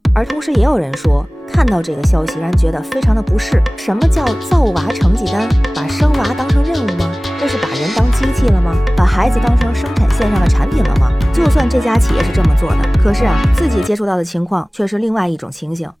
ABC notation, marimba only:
X:1
M:4/4
L:1/16
Q:"Swing 16ths" 1/4=121
K:F#dor
V:1 name="Marimba"
z16 | z16 | F z F z2 A C A F f f C z A C z | F z F z A z F z c A z B A E z2 |
F z F z2 A C A F f f C z A C z | F z F z A z F z c A z B A E z2 | F z F z2 A C A F f f C z A C z |]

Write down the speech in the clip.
而同时也有人说。看到这个消息，让人觉得非常的不适。什么叫造娃成绩单？把生娃当成任务吗？这是把人当机器了吗？把孩子当成生产线上的产品了吗？就算这家企业是这么做的，可是啊，自己接触到的情况却是另外一种情形。